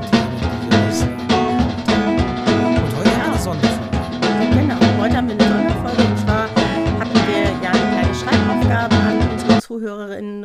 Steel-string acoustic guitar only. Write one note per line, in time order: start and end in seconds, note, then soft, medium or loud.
0.00 0.12 G2 loud
0.14 0.42 F#2 medium
0.42 0.99 E2 medium
0.72 0.89 D3 medium
0.72 0.89 G#3 medium
0.72 0.89 B3 medium
0.72 0.89 E4 loud
0.90 1.02 B3 soft
0.90 1.01 E4 medium
1.01 1.57 B2 loud
1.29 1.47 D#3 medium
1.29 1.47 A3 medium
1.29 1.47 B3 medium
1.29 1.47 F#4 loud
1.48 1.60 B3 medium
1.48 1.59 F#4 medium
1.60 2.16 E2 medium
1.89 2.06 D3 medium
1.89 2.06 G#3 medium
1.89 2.07 B3 medium
1.89 2.05 E4 loud
2.06 2.19 B3 soft
2.06 2.18 E4 medium
2.19 2.75 B2 loud
2.46 2.64 D3 loud
2.46 2.64 G#3 medium
2.46 2.64 B3 loud
2.46 2.63 E4 loud
2.65 2.77 B3 soft
2.65 2.76 E4 medium
2.76 3.32 A2 loud
3.05 3.23 E3 medium
3.05 3.23 G3 medium
3.05 3.23 C#4 medium
3.05 3.22 E4 medium
3.23 3.36 C#4 medium
3.23 3.35 E4 medium
3.36 3.63 G2 medium
3.65 3.93 F#2 medium
3.94 4.50 E2 medium
4.22 4.40 D3 medium
4.22 4.40 G#3 medium
4.22 4.40 B3 loud
4.22 4.39 E4 loud
4.40 4.53 B3 medium
4.40 4.51 E4 medium
4.52 5.08 B2 loud
4.81 4.98 D3 medium
4.81 4.99 G#3 medium
4.81 4.99 B3 loud
4.81 4.98 E4 loud
4.99 5.11 B3 medium
4.99 5.10 E4 medium
5.11 5.67 E2 medium
5.40 5.57 D3 medium
5.40 5.58 G#3 medium
5.40 5.58 B3 medium
5.40 5.56 E4 medium
5.58 5.70 B3 soft
5.58 5.69 E4 medium
5.70 5.98 F#2 loud
5.99 6.27 G#2 medium
6.29 6.84 A2 medium
6.57 6.74 E3 medium
6.57 6.75 G3 medium
6.57 6.75 C#4 medium
6.57 6.74 E4 medium
6.75 6.87 C#4 soft
6.75 6.86 E4 medium
6.87 7.43 E2 loud
7.15 7.33 E3 medium
7.15 7.33 G3 loud
7.15 7.33 C#4 medium
7.15 7.32 E4 loud
7.34 7.46 C#4 medium
7.34 7.45 E4 medium
7.45 8.01 E2 medium
7.74 7.91 D3 medium
7.74 7.92 G#3 loud
7.74 7.92 B3 loud
7.74 7.90 E4 loud
7.91 8.04 B3 soft
7.91 8.03 E4 medium
8.04 8.60 B2 loud
8.32 8.49 D3 medium
8.32 8.50 G#3 medium
8.32 8.50 B3 loud
8.32 8.48 E4 medium
8.50 8.62 B3 medium
8.50 8.61 E4 medium
8.62 9.18 E2 loud
8.91 9.08 D3 medium
8.91 9.09 G#3 loud
8.91 9.09 B3 loud
8.91 9.08 E4 medium
9.09 9.21 B3 medium
9.09 9.20 E4 medium
9.21 9.60 B2 loud
9.50 9.60 D3 loud
9.50 9.60 G#3 medium
9.50 9.60 B3 loud
9.50 9.60 E4 loud